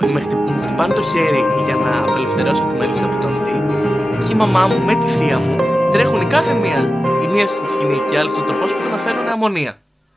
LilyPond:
<<
  \new Staff \with { instrumentName = "Synth keys" } { \time 4/4 \key f \minor \tempo 4 = 103 aes'4. c''2 bes'8~ | bes'8. aes'16 aes'2 r4 | bes'4 r8 c''4 bes'8 bes'8 g'8 | c''2. r4 | }
  \new Staff \with { instrumentName = "Reed electric piano" } { \time 4/4 \key f \minor <f aes ees' g''>1 | <f aes ees' g''>1 | <e bes c' g'>2.~ <e bes c' g'>8 <e bes c' g'>8 | r1 | }
  \new Staff \with { instrumentName = "Clean electric guitar" } { \time 4/4 \key f \minor <f, c ees aes ees' g'>16 <ees aes ees' g'>8 <ees aes ees' g'>16 <f, c ees aes ees' g'>8 <ees aes ees' g'>16 <ees aes ees' g'>8 <ees aes ees' g'>16 <ees aes ees' g'>16 <ees aes ees' g'>16 <f, c ees aes ees' g'>8 <ees aes ees' g'>16 <ees aes ees' g'>16 | <f, c ees aes ees' g'>16 <ees aes ees' g'>8 <ees aes ees' g'>16 <f, c ees aes ees' g'>8 <ees aes ees' g'>16 <ees aes ees' g'>8 <ees aes ees' g'>16 <ees aes ees' g'>16 <ees aes ees' g'>16 <f, c ees aes ees' g'>8 <ees aes ees' g'>16 <ees aes ees' g'>16 | <c g bes e' g'>16 <bes e' g'>8 <bes e' g'>16 <c g bes e' g'>8 <g bes e' g'>16 <bes e' g'>8 <bes e' g'>16 <g bes e' g'>16 <bes e' g'>16 <c g bes e' g'>8 <g bes e' g'>16 <bes e' g'>16 | <f, c ees aes c' g'>16 <ees aes c' g'>8 <ees aes c' g'>16 <f, c ees aes c' g'>8 <ees aes c' g'>16 <ees aes c' g'>8 <ees aes c' g'>16 <ees aes c' g'>16 <ees aes c' g'>16 <f, c ees aes c' g'>8 <ees aes c' g'>8 | }
  \new Staff \with { instrumentName = "Analog synth bass" } { \clef bass \time 4/4 \key f \minor f,,8 r16 f,,16 c,8 aes,,8 f,,8 g,,8 g,,8 aes,,8 | f,,8 r16 f,,16 c,8 f,,8 g,,8 c,8 bes,,8 b,,8 | c,8 r16 c,16 g,,8 bes,,8 g,,8 bes,,8 bes,,8 c,8 | r1 | }
>>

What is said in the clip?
μου χτυπάνε το χέρι για να απελευθερώσω τη μέλισσα από το αυτή και η μαμά μου με τη θεία μου τρέχουν η κάθε μία, η μία στη σκηνή και η άλλη στο τροχόσπιτο να φέρουν αμμονία.